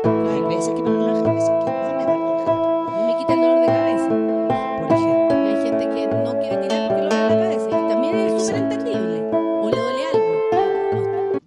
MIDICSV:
0, 0, Header, 1, 2, 480
1, 0, Start_track
1, 0, Tempo, 807537
1, 29, Time_signature, 12, 3, 24, 8
1, 6768, End_track
2, 0, Start_track
2, 0, Title_t, "Steel-string acoustic guitar"
2, 0, Program_c, 0, 25
2, 23, Note_on_c, 0, 45, 72
2, 26, Note_on_c, 0, 52, 49
2, 30, Note_on_c, 0, 57, 48
2, 33, Note_on_c, 0, 64, 51
2, 267, Note_off_c, 0, 64, 0
2, 270, Note_on_c, 0, 64, 44
2, 457, Note_off_c, 0, 45, 0
2, 511, Note_off_c, 0, 57, 0
2, 514, Note_on_c, 0, 57, 45
2, 742, Note_on_c, 0, 45, 74
2, 748, Note_off_c, 0, 64, 0
2, 750, Note_on_c, 0, 64, 51
2, 992, Note_on_c, 0, 60, 89
2, 1176, Note_off_c, 0, 45, 0
2, 1229, Note_off_c, 0, 60, 0
2, 1230, Note_off_c, 0, 64, 0
2, 1233, Note_on_c, 0, 64, 45
2, 1465, Note_on_c, 0, 45, 71
2, 1467, Note_off_c, 0, 64, 0
2, 1469, Note_on_c, 0, 64, 50
2, 1707, Note_off_c, 0, 64, 0
2, 1709, Note_on_c, 0, 64, 49
2, 1897, Note_off_c, 0, 45, 0
2, 1952, Note_off_c, 0, 64, 0
2, 1954, Note_on_c, 0, 64, 79
2, 2185, Note_on_c, 0, 60, 100
2, 2188, Note_on_c, 0, 45, 61
2, 2425, Note_off_c, 0, 60, 0
2, 2435, Note_off_c, 0, 57, 0
2, 2438, Note_on_c, 0, 57, 45
2, 2618, Note_off_c, 0, 45, 0
2, 2669, Note_off_c, 0, 64, 0
2, 2673, Note_on_c, 0, 60, 85
2, 2875, Note_off_c, 0, 52, 0
2, 2909, Note_off_c, 0, 60, 0
2, 2911, Note_on_c, 0, 45, 81
2, 2914, Note_on_c, 0, 64, 91
2, 3149, Note_on_c, 0, 61, 112
2, 3340, Note_off_c, 0, 45, 0
2, 3398, Note_off_c, 0, 57, 0
2, 3401, Note_on_c, 0, 57, 49
2, 3629, Note_off_c, 0, 64, 0
2, 3634, Note_on_c, 0, 45, 79
2, 3866, Note_off_c, 0, 57, 0
2, 3869, Note_on_c, 0, 55, 45
2, 3981, Note_off_c, 0, 55, 0
2, 3981, Note_on_c, 0, 57, 44
2, 4061, Note_off_c, 0, 45, 0
2, 4098, Note_off_c, 0, 57, 0
2, 4100, Note_on_c, 0, 55, 51
2, 4223, Note_off_c, 0, 55, 0
2, 4223, Note_on_c, 0, 57, 38
2, 4334, Note_off_c, 0, 57, 0
2, 4335, Note_on_c, 0, 45, 76
2, 4341, Note_on_c, 0, 57, 49
2, 4586, Note_on_c, 0, 64, 46
2, 4772, Note_off_c, 0, 45, 0
2, 4821, Note_off_c, 0, 57, 0
2, 4828, Note_on_c, 0, 57, 45
2, 5063, Note_on_c, 0, 45, 75
2, 5065, Note_off_c, 0, 61, 0
2, 5072, Note_on_c, 0, 61, 45
2, 5306, Note_off_c, 0, 57, 0
2, 5313, Note_on_c, 0, 57, 46
2, 5497, Note_off_c, 0, 45, 0
2, 5539, Note_off_c, 0, 64, 0
2, 5541, Note_on_c, 0, 64, 43
2, 5761, Note_off_c, 0, 57, 0
2, 5761, Note_off_c, 0, 61, 0
2, 5776, Note_on_c, 0, 45, 68
2, 5778, Note_off_c, 0, 64, 0
2, 5781, Note_on_c, 0, 72, 102
2, 6024, Note_off_c, 0, 72, 0
2, 6026, Note_on_c, 0, 69, 98
2, 6214, Note_off_c, 0, 45, 0
2, 6253, Note_on_c, 0, 67, 87
2, 6490, Note_on_c, 0, 45, 71
2, 6738, Note_on_c, 0, 61, 45
2, 6748, Note_off_c, 0, 69, 0
2, 6768, Note_off_c, 0, 45, 0
2, 6768, Note_off_c, 0, 61, 0
2, 6768, Note_off_c, 0, 67, 0
2, 6768, End_track
0, 0, End_of_file